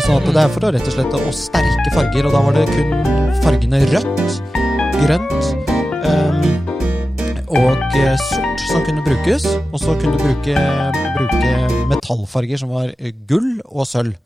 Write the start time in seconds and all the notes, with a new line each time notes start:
Already playing: D5
0.04 A#1 D3 F3 A#3 D4 A4
0.41 D3 F3 A#3 D4 A4
0.79 F1 D3 F3 A#3 D4 A4
1.03 A#3 D4 F4 A4 A#4
1.17 D3 F3 A#3 D4 A4
1.54 A#1 D3 F3 A#3 D4 A4 A#5
1.79 G#5
1.91 G1 D3 F3 A#3 D4 A4 F5
2.15 C#5
2.29 A1 D3 F3 A#3 D4 A4
2.53 A#3 D4 F4 A4 A#4
2.66 A#1 D3 F3 A#3 D4 A4 A#4
2.92 F4
3.04 B1 B2 F3 B3 D4 G4 B4
3.28 G4
3.42 B2 F3 B3 D4 G4 B4
3.79 G2 B2 F3 B3 D4 G4 B4
4.04 B3 D4 F4 G4 B4
4.17 B2 F3 B3 D4 G4 B4
4.55 C2 C3 G3 A#3 D#4 G4 A#5
4.79 A#3 C4 D#4 G4 A#4 G#5
4.92 C3 G3 A#3 D#4 G4 F5
5.16 C#5
5.30 D2 C3 G3 A#3 D#4 G4
5.52 C5
5.67 D#2 C3 G3 A#3 C4 D#4 G4 A#4 C5
5.92 F4
6.05 F2 F3 A#3 C4 D#4 F4 G4 A#4
6.29 F4
6.42 F3 A#3 D#4 F4 A#4
6.67 C4 D#4 F4 G4 A#4
6.80 C2 F3 A#3 D#4 F4 A#4
7.18 F3 A#3 D#4 F4 A#4
7.55 A#1 D3 F3 A#3 D4 G4 G5
7.69 D5
7.81 G5
7.93 D3 F3 A#3 D4 G4 A#5
8.06 G5
8.20 D5
8.31 F1 D3 F3 A#3 D4 G4 G5
8.44 A#5
8.55 A#5
8.69 D3 F3 A#3 D4 F4 G4 A#4
9.06 D#2 D#3 G3 A#3 D4 G4
9.43 D#3 G3 A#3 D4 G4
9.81 A#1 D#3 G3 A#3 D4 G4
10.05 A#3 D4 D#4 G4 A#4
10.18 D#3 G3 A#3 D4 G4
10.56 F2 F3 A#3 D#4 F4 A#4 G5
10.69 D5
10.80 G5
10.94 F3 A#3 D#4 F4 A#4 A#5
11.05 G5
11.17 D5
11.29 C2 F3 A#3 D#4 F4 A#4 G5
11.43 A#5
11.55 C6
11.69 F3 A#3 D#4 F4 A#4
11.92 A#3 D4 F4 A4 A#4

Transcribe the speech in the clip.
sånn at Det er for å rett og slett å sterke farger, og da var det kun fargene rødt, grønt ehm, og eh, sort som kunne brukes. Og så kunne du bruke, bruke metallfarger som var eh, gull og sølv.